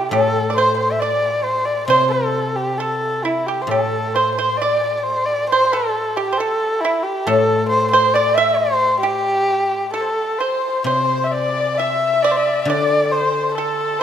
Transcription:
Already playing: C3 G4
0.11 A2 A4
0.50 D5
0.56 C5
0.78 C5
0.92 E5
1.00 D5
1.44 C5
1.65 D5
1.88 C3 C5
2.11 A4
2.56 G4
2.78 A4
3.24 E4
3.46 G4
3.62 C5
3.67 A2 A4
3.71 A4
4.14 C5
4.35 C5
4.57 D5
4.62 D5
4.97 D5
5.03 C5
5.26 D5
5.50 C5
5.72 A4
6.16 G4
6.32 C5
6.38 A4
6.81 E4
7.03 G4
7.26 A2 A4
7.69 C5
7.92 C5
8.14 D5
8.35 E5
8.57 C5
9.00 G4
9.94 A4
10.01 C5
10.10 A4
10.39 C5
10.84 C3 C5
10.88 C5
11.24 E5
11.31 D5
11.78 E5
12.22 D5
12.31 C5
12.36 D5
12.63 D3 D5 E5
12.69 D5
13.12 C5
13.49 C5
13.55 A4

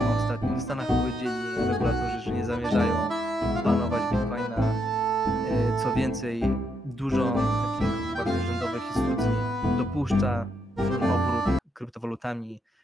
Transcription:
Already playing: A1 D5
0.00 D4
0.42 E1 C3 E3 B3 C4 E4
0.68 C4 C5
0.79 D#4 D#5
0.88 B1 B2 D#3 A3 B3 F#4
1.25 F#4 F#5
1.56 F#1 B2 D#3 A3 B3 F#4
1.71 G#4 G#5
1.79 B1 B2 D#3 A3 B3 F#4
1.84 F#4 F#5
2.25 F#1 B2 D#3 A3 B3 F#4
2.50 D2 B3 B4
2.63 D4 D5
2.70 E2 B2 E3 G#3 B3 E4 D#5
2.78 D4 D5
3.09 E4 E5
3.41 B1 B2 E3 G#3 B3 E4
3.55 F4 F5
3.65 E2 B2 E3 G#3 B3 E4 E5
3.90 D4 D5
4.10 B1 B2 E3 G#3 B3 C4 E4 C5
4.36 B3 B4
4.56 A1 E3 A3 C4 E4
4.61 A3 A4
5.26 E1 E3 A3 C4 E4
5.49 A1 E3 A3 C4 E4
5.95 E1 E3 A3 C4 E4
6.41 C2 C3 E3 G3 C4 E4
7.10 G1 C3 E3 G3 B3 C4 E4 B4
7.24 C4 C5
7.34 A1 E3 A3 C4 E4 D5
7.38 D4
7.80 E1 E3 A3 C4 E4 E5
8.02 D#2
8.15 G4 G5
8.25 F2 C3 F3 A3 C4 F4 F5
8.30 F4
8.61 E4 E5
8.73 D5
8.77 D4
8.95 C2 C3 F3 A3 C4 F4
9.06 C4 C5
9.17 A1 E3 A3 B3 E4 B4
9.63 E1 E3 A3 B3 E4
9.86 F1
10.09 G1 C3 G3 A#3 E4 G4
10.77 G1 C3 G3 A#3 E4 G4 A#4
10.90 C4 C5
11.00 F2 C3 F3 A3 C4 D4 F4 D5
11.45 C2 C3 F3 A3 C4 E4 F4 E5

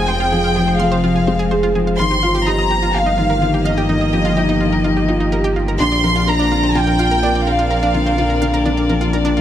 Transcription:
Already playing: F1 F3 G#3 C4 G#4 C5 F5
0.08 C5 G5
0.20 F4
0.32 F3 G#4
0.44 F5
0.56 F3 G#4
0.68 C5
0.80 F3 F5 C6
0.92 C5
1.04 F3 F4
1.16 G#5
1.27 G#3 C5
1.39 G#4
1.51 G#4 C5
1.63 F4
1.75 F3 G#4
1.87 F5
1.99 G1 D#3 F4 C6
2.11 G4
2.23 F4 F5
2.35 A#3 G4
2.46 D#4 G4 A#5
2.58 D#5
2.71 G4
2.83 F4
2.94 G4 F5
3.06 D#4
3.18 D#3 F4
3.30 A#4
3.36 G4
3.42 D#3 F4
3.54 G4
3.65 D#3 D#5 F5
3.70 D#5
3.77 G4
3.89 D#3 D#4
4.01 D#5
4.13 F3 G4
4.25 F4
4.37 D#4 G4
4.49 D#4
4.60 D#3 F4
4.72 A#4
4.84 D#3 F4
4.97 G4
5.08 D#4 F4
5.20 D#4
5.32 G4 A#4
5.44 G4
5.56 F4
5.68 A#4
5.80 A#1 D3 D4 C6
5.92 D5
6.04 F3 A#4
6.08 C4 D5
6.16 F4
6.27 D4 A#4 A#5
6.39 D4
6.51 D3 F4
6.63 C5
6.75 D3 F4 G5
6.87 A#4
6.99 F4 F5
7.09 A#4
7.22 D4 A#4
7.35 D5
7.47 A#4 F5
7.59 F4
7.71 A#4
7.83 D4
7.94 D3 F4
8.06 C5
8.18 D3 F4
8.30 A#4
8.42 D3 F5
8.54 A#4
8.66 D3 D4
8.77 D5
8.89 F3 A#4
9.01 F4
9.13 D4 A#4
9.25 D4
9.37 D3 F4

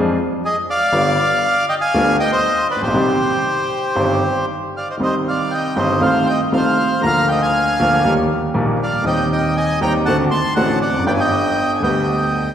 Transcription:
Already playing: F2 F3 G#3 D4 G#4
0.45 G#4 D#5
0.70 D5 F5
0.92 G1 G2 D3 G3 B3 F4
1.69 D#5 G5
1.81 F5 G#5
1.94 D2 D3 G3 B3 F4
2.20 D#5 G5
2.32 C5 D#5
2.71 B4 D5
2.76 A1
2.82 A#1 G4 C5
2.88 B1
2.94 C2 C3 D#3 G3 C4 G4
3.95 G1 G2 D#3 G3 C4 G4
4.77 D5 F5
4.90 C5 D#5
4.97 C2 C3 D#3 G3 C4
5.02 G4 C5 D#5
5.28 D5 F5
5.51 D#5 G5
5.76 G1 G2 D#3 G3 C4 G4 C5 D#5
6.01 C2 C3 D#3 A3 C4 F4 F5
6.06 C5
6.26 D#5 G5
6.52 C2 C3 D#3 A3 C4 F4 F5
6.57 C5
7.01 D2 D3 F3 A#3 F4 A#5
7.06 F5
7.28 D#5 G5
7.42 F5 G#5
7.80 D2 D3 F3 A#3 F4
8.04 D#2 D#3 G3 A#3 G4
8.54 A#1 A#2 D#3 G3 A#3 G4
8.83 D5 F5
9.03 D#2 D#3 G3 C4 D#5
9.07 G4 G5
9.32 D#5 G5
9.57 D#5 G#5
9.81 D#2 D#3 G3 C4 G4 G5 A#5
10.06 D2 D3 A3 C4 F#4 F#5 A5
10.31 A5 C6
10.56 A1 A2 D3 A3 C4 F#4 F#5 A5
10.81 D5 F#5
10.89 E2
10.94 F2
10.99 F#2
11.05 G1 G2 D3 G3 B3 G4 D5 G5
11.14 G#5
11.20 D#5 G5
11.75 G#5
11.80 D2 D3 G3 B3 G4 D#5 G5

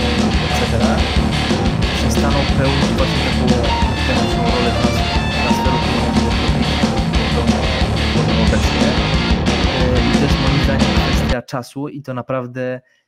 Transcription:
0.00 D1 D2 A2 D3, open hi-hat
0.15 E1 D2 A2, snare, open hi-hat
0.31 D#1 D#2 A#2 D#3, kick, open hi-hat
0.48 D1 D2 A2 D3, open hi-hat
0.64 D1 D2 A2, open hi-hat
0.80 D1 D2 A2, snare, open hi-hat
0.98 D2 A2 D3, kick, open hi-hat
1.15 D1 D2 A2, kick, open hi-hat
1.32 D1 D2 A2 D3, open hi-hat
1.48 F1 D2 A2, snare, open hi-hat
1.65 A1 D2 A2, kick, open hi-hat
1.82 D1 D2 A2 D3, kick, open hi-hat
1.98 D1 D2 A2, open hi-hat
2.15 D1 D2 A2, snare, open hi-hat
2.30 D2 A2 D3, kick, open hi-hat
2.47 D1 D2 A2, kick, open hi-hat
2.64 D1 D2 A2 D3, open hi-hat
2.81 A#1 D2 A2, snare, open hi-hat
2.98 A1 A2 E3 A3, kick, open hi-hat
3.14 D1 D2 A2 D3, open hi-hat
3.31 D1 D2 A2, open hi-hat
3.47 D1 D2 A2, snare, open hi-hat
3.64 D2 A2 D3, kick, open hi-hat
3.69 A#5
3.81 D1 D2 A2, kick, open hi-hat
3.85 A5
3.97 D1 D2 A2 D3, open hi-hat
4.14 F1 D2 A2 F5, snare, open hi-hat
4.30 A1 D2 A2, kick, open hi-hat
4.46 D1 D2 A2 D3, kick, open hi-hat
4.50 F5
4.63 D1 D2 A2, open hi-hat
4.75 D5
4.80 D1 D2 A2, snare, open hi-hat
4.97 D2 A2 D3 F5, kick, open hi-hat
5.13 D1 D2 A2 A5, kick, open hi-hat
5.31 D1 D2 A2 D3, open hi-hat
5.48 F1 D2 A2 A#5, snare, open hi-hat
5.64 D#1 D#2 A#2 D#3, kick, open hi-hat
5.80 D1 D2 A2 D3, open hi-hat
5.97 D1 D2 A2, open hi-hat
6.13 D1 D2 A2, snare, open hi-hat
6.31 D2 A2 D3, kick, open hi-hat
6.47 D1 D2 A2, kick, open hi-hat
6.63 D1 D2 A2 D3, open hi-hat
6.80 F1 D2 A2, snare, open hi-hat
6.97 A1 D2 A2, kick, open hi-hat
7.13 D1 D2 A2 D3, kick, open hi-hat
7.31 D1 D2 A2, open hi-hat
7.46 D1 D2 A2, snare, open hi-hat
7.62 D2 A2 D3, kick, open hi-hat
7.80 D1 D2 A2, kick, open hi-hat
7.96 D1 D2 A2 D3, open hi-hat
8.13 G#1 D2 A2, snare
8.28 A1 A2 E3 A3, floor tom
8.46 D1 D2 A2, kick, crash, china
8.63 D1 D2 A2 D3, kick
8.80 snare, china
8.96 G#1 G#2 D#3 G#3, kick
9.13 A#1 A#2 F3 A#3, kick, china
9.29 D1 D2 A2, kick
9.46 D1 D2 A2 D3, snare, china
9.63 F1 F2 C3 F3, kick
9.80 D1 D2 A2, kick, china
9.96 A#1 A#2 F3 A#3, kick
10.13 D1 D2 A2, snare, china
10.28 A1 A2 E3 A3, kick
10.46 G#1 G#2 D#3 G#3, kick, china
10.62 D1 D2 A2, kick
10.79 D1 D2 A2 D3, snare, china
10.96 D#1 D#2 A#2 D#3, kick
11.13 D1 D2 A2, kick, china
11.29 D2 A2, kick

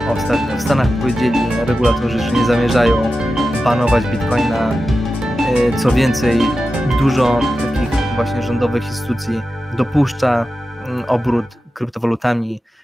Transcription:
Already playing: G1 G2 D3 G4 A4 B4 G5
0.00 D4, ride
0.07 low conga, maracas
0.15 G1 B3 A4, ride, high conga, low agogo
0.24 muted conga, maracas
0.32 D2 E2 A5, snare, ride, maracas
0.40 low conga
0.50 F#2 B4, ride, low agogo, maracas
0.66 G2, ride, muted conga, high conga, low conga, low agogo, maracas
0.83 A1 A2 G4 C#5, kick, ride, low conga
1.01 C#4, ride, low agogo
1.09 maracas
1.16 E2 G3 A4, snare, ride, high conga, low conga
1.24 low conga
1.34 A1 E3 A5, snare, ride, low agogo
1.50 C#4 C#5, ride, muted conga, maracas
1.59 low conga
1.67 A1 G4 A4, ride, high conga, low conga, low agogo
1.77 maracas
1.84 D2 D3 F#4 C5 D5 F#5 C6, kick, ride, muted conga, low agogo, maracas
2.02 F#4, ride
2.10 low conga
2.18 D2 C4 C5, ride, high conga, low agogo
2.27 muted conga, maracas
2.35 A1 A3 C6, snare, ride, maracas
2.44 low conga
2.52 F#4 D5, ride, low agogo, maracas
2.69 F#4 C5, ride, muted conga, high conga, low conga, low agogo, maracas
2.86 D2 D3 F#4 C6, kick, ride, low conga
3.03 F#4, ride, low agogo
3.12 muted conga, maracas
3.20 A1 C4 C5, ride, high conga, low conga
3.28 low conga
3.36 D2 A3 C6, snare, ride, low agogo
3.53 F#4 D5, ride, muted conga, maracas
3.62 low conga
3.70 D3 F#4 C5, ride, high conga, low conga, low agogo
3.81 maracas
3.87 G1 G2 G4 A4 B4 G5 A5, kick, ride, muted conga, low agogo, maracas
4.04 D4 B4, ride
4.12 low conga, maracas
4.20 G1 B3 A4, ride, high conga, low agogo
4.29 muted conga, maracas
4.37 D2 E2 A5, snare, ride
4.46 low conga
4.53 F#2 B4, ride, low agogo
4.71 G2, ride, muted conga, high conga, low conga, low agogo
4.88 A1 A2 G4 C#5, kick, ride, low conga
5.05 C#4, ride, low agogo
5.13 muted conga, maracas
5.22 E2 G3 A4, ride, high conga, low conga
5.30 low conga
5.38 A1 A5, muted nylon-string guitar stroke, snare, ride, low agogo
5.55 B2 C#5, ride, muted conga, maracas
5.64 low conga
5.72 A2 C#3 A4, ride, high conga, low conga, low agogo
5.81 maracas
5.88 D2 D3 F#4 C5 D5 F#5, muted clean electric guitar stroke, kick, ride, muted conga, low agogo, maracas
6.06 F#4 D5, ride, low conga
6.14 low conga
6.22 D2 C4 C5, ride, high conga, low agogo, maracas
6.31 muted conga, maracas
6.40 A1 A3 C6, snare, ride, maracas
6.48 low conga, maracas
6.57 E4 D5, ride, low agogo
6.66 F#4
6.74 F#4 C5, ride, muted conga, high conga, low conga, low agogo, maracas
6.83 low conga
6.90 D2 D3 F#4 C6, kick, ride, low conga
7.00 low conga, maracas
7.08 F#4, ride, low conga, low agogo
7.17 muted conga, low conga, maracas
7.25 A1 C4 C5, ride, high conga, maracas
7.35 low conga
7.41 D2 A3 C6, snare, ride, low agogo
7.52 low conga
7.58 F#4 D5, ride, muted conga, maracas
7.67 maracas
7.75 D3 E4 C5, kick, ride, high conga, low conga, low agogo, maracas
7.83 F#4, muted clean electric guitar stroke, maracas
7.91 G1 G2 A4 B4 G5, kick, snare, splash, muted conga, low agogo, maracas
7.98 D3 G5
8.12 B3
8.21 D4
8.31 G4
8.43 G4
8.49 B4

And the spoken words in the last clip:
Ostatnio w Stanach powiedzieli regulatorzy, że nie zamierzają banować bitcoina. E, co więcej, dużo takich właśnie rządowych instytucji dopuszcza mm, obrót kryptowalutami,